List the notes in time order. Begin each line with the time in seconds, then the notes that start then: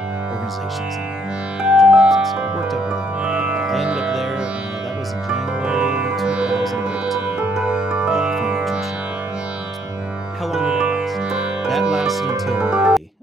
Already playing: D3 G3 E5 F#5
0.00 G2
0.61 D3
1.22 G3
1.60 G5
1.85 G3
1.93 E5
2.11 D5
2.36 C5
2.46 G2
2.63 B4
2.91 D5
3.07 D3
3.24 E5
3.33 E5
3.39 E5
3.48 E5
3.55 E5
3.62 E5
3.69 G3 E5
3.78 E5
3.85 E5
3.92 E5
4.00 E5
4.07 E5
4.16 E5
4.32 G3
4.92 G2
5.29 D5
5.47 C5
5.54 D3
5.65 B4
5.74 B4
5.81 B4
5.88 B4
5.96 B4
6.04 B4
6.10 B4
6.17 G3 B4
6.25 B4
6.32 B4
6.41 B4
6.48 B4
6.56 B4
6.64 B4
6.72 B4
6.78 G3 B4
6.86 B4
6.94 B4
7.01 B4
7.07 B4
7.15 B4
7.38 A4
7.42 G2
7.56 B4
7.91 D5
8.02 D3
8.07 E5
8.65 G3
9.27 G3
9.88 G2
10.50 D3 B4
10.80 D5
11.14 G3
11.31 C5
11.65 B4
11.75 G3
12.06 D5
12.29 C5
12.38 G2
12.47 B4
12.60 A4
12.72 G4
12.85 A4